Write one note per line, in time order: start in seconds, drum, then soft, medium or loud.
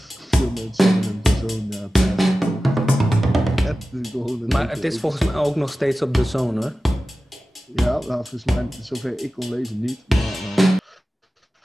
0.10 closed hi-hat medium
0.33 kick loud
0.33 closed hi-hat medium
0.33 shaker medium
0.57 closed hi-hat medium
0.80 snare loud
0.80 closed hi-hat medium
1.03 closed hi-hat medium
1.26 kick loud
1.26 closed hi-hat medium
1.26 shaker medium
1.49 closed hi-hat medium
1.49 shaker soft
1.72 closed hi-hat medium
1.95 kick loud
1.95 snare medium
1.95 shaker medium
2.19 snare medium
2.42 high tom medium
2.42 shaker soft
2.65 mid tom medium
2.77 mid tom medium
2.88 mid tom medium
2.88 shaker medium
3.00 mid tom medium
3.12 mid tom medium
3.12 shaker soft
3.23 floor tom medium
3.35 floor tom loud
3.47 floor tom medium
3.58 kick medium
3.58 closed hi-hat medium
3.81 closed hi-hat soft
4.05 closed hi-hat medium
4.28 closed hi-hat soft
4.51 kick medium
4.51 closed hi-hat medium
4.75 closed hi-hat soft
4.98 closed hi-hat soft
5.21 kick medium
5.21 closed hi-hat medium
5.45 closed hi-hat medium
5.68 closed hi-hat medium
5.91 closed hi-hat soft
6.15 kick medium
6.15 closed hi-hat medium
6.38 closed hi-hat soft
6.62 closed hi-hat soft
6.85 kick medium
6.85 closed hi-hat medium
7.09 closed hi-hat soft
7.32 closed hi-hat medium
7.55 closed hi-hat soft
7.78 kick medium
7.78 closed hi-hat medium
8.02 closed hi-hat soft
8.26 closed hi-hat soft
8.49 kick medium
8.49 closed hi-hat medium
8.72 closed hi-hat medium
8.95 closed hi-hat medium
9.19 closed hi-hat soft
9.42 closed hi-hat medium
9.65 closed hi-hat soft
9.88 closed hi-hat medium
10.11 kick loud
10.11 crash medium
10.35 closed hi-hat medium
10.58 snare medium
10.58 closed hi-hat medium